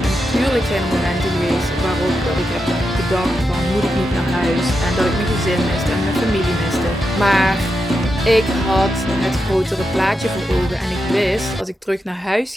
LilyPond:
<<
  \new Staff \with { instrumentName = "Overdriven electric guitar" } { \time 4/4 \key d \minor \tempo 4 = 206 <d' d''>8 <c' c''>8 <d' d''>4 <d' d''>8 <f' f''>4. | <f' f''>8 <e' e''>8 <d' d''>4 <d' d''>4 <a a'>8 <c' c''>8 | <d' d''>8. <e' e''>8. <f' f''>4. <d' d''>8 <c' c''>8 | <c' c''>2 r4. <c' c''>8 |
<d' d''>8. <e' e''>8. <f' f''>8 <f' f''>4 <d' d''>8 <e' e''>8 | <d' d''>4 <f' f''>4 <f' f''>4. r8 | <d' d''>8 <c' c''>4 <d' d''>2 <d' d''>8 | <e' e''>2.~ <e' e''>8 <g g'>8 |
<a a'>8 <cis' cis''>8 <e' e''>8 <cis' cis''>2 <cis' cis''>8 | <c' c''>8 <bes bes'>8 <a a'>8 <g g'>8 <g g'>4. <f f'>8 | }
  \new Staff \with { instrumentName = "Distorted electric guitar" } { \clef bass \time 4/4 \key d \minor <d, a, d>4 <d, a, d>4 <d, a, d>4 <d, a, d>4 | <d, a, d>4 <d, a, d>4 <d, a, d>4 <d, a, d>4 | <bes, f bes>4 <bes, f bes>4 <bes, f bes>4 <bes, f bes>8 r8 | <c g c'>4 <c g c'>4 <c g c'>4 <c g c'>4 |
<d, a, d>4 <d, a, d>4 <d, a, d>4 <d, a, d>4 | <d, a, d>4 <d, a, d>4 <d, a, d>4 <d, a, d>4 | <bes, f bes>4 <bes, f bes>4 <bes, f bes>4 <bes, f bes>8 r8 | <c g c'>4 <c g c'>4 <c g c'>4 <c g c'>4 |
<a, e a>8 r4 <a, e a>8 r4 <a, e a>8 r8 | <c g c'>8 r4 <c g c'>8 r4 <c g c'>8 r8 | }
  \new Staff \with { instrumentName = "Distorted electric guitar" } { \clef bass \time 4/4 \key d \minor <d, a, d>4 <d, a, d>4 <d, a, d>4 <d, a, d>4 | <d, a, d>4 <d, a, d>4 <d, a, d>4 <d, a, d>4 | <bes, f bes>4 <bes, f bes>4 <bes, f bes>4 <bes, f bes>8 r8 | <c g c'>4 <c g c'>4 <c g c'>4 <c g c'>4 |
<d, a, d>4 <d, a, d>4 <d, a, d>4 <d, a, d>4 | <d, a, d>4 <d, a, d>4 <d, a, d>4 <d, a, d>4 | <bes, f bes>4 <bes, f bes>4 <bes, f bes>4 <bes, f bes>8 r8 | <c g c'>4 <c g c'>4 <c g c'>4 <c g c'>4 |
<a, e a>8 r4 <a, e a>8 r4 <a, e a>8 r8 | <c g c'>8 r4 <c g c'>8 r4 <c g c'>8 r8 | }
  \new Staff \with { instrumentName = "Distorted electric guitar" } { \clef bass \time 4/4 \key d \minor r1 | r1 | r1 | r1 |
<d, a, d>1 | <d, a, d>1 | <bes, f bes>2.~ <bes, f bes>8 <c g c'>8~ | <c g c'>2.~ <c g c'>8 r8 |
r1 | r1 | }
  \new Staff \with { instrumentName = "Picked electric bass" } { \clef bass \time 4/4 \key d \minor d,,8 d,,8 d,,4 d,,4 d,,8 d,,8 | d,,8 d,,8 d,,4 d,,4 d,,8 d,,8 | bes,,8 bes,,8 bes,,4 bes,,4 bes,,8 c,8 | c,8 c,8 c,4 c,4 c,8 c,8 |
d,,8 d,,8 d,,4 d,,4 d,,8 d,,8 | d,,8 d,,8 d,,4 d,,4 d,,8 d,,8 | bes,,8 bes,,8 bes,,4 bes,,4 bes,,8 c,8 | c,8 c,8 c,4 c,4 c,8 c,8 |
a,,8 a,,8 a,,8 e,,8 a,,8 a,,8 a,,8 a,,8 | c,8 c,8 c,8 c,8 bes,8 c,8 c,8 g,,8 | }
  \new DrumStaff \with { instrumentName = "Drums" } \drummode { \time 4/4 <cymc bd>4 <hho sn>8 bd8 <hho bd>4 <hho sn>8 bd8 | <hho bd>4 <hho sn>8 bd8 <hho bd>4 <hho sn>8 bd8 | <hho bd>4 <hho sn>8 bd8 <hho bd>4 <hho sn>8 bd8 | hho4 <hho sn>8 bd8 <bd sn>8 sn8 sn8 sn8 |
<cymc hho bd>4 <hho sn>8 bd8 <hho bd>4 <hho sn>8 bd8 | <hho bd>4 <hho sn>8 bd8 <hho bd>4 <hho sn>8 bd8 | <hho bd>4 <hho sn>8 bd8 <hho bd>4 <hho sn>8 bd8 | hho4 <hho sn>8 bd8 <bd sn>4 sn8 sn8 |
<hho bd>4 hho4 <hho sn>4 hho4 | <hho bd>4 hho4 <hho sn>4 hho4 | }
>>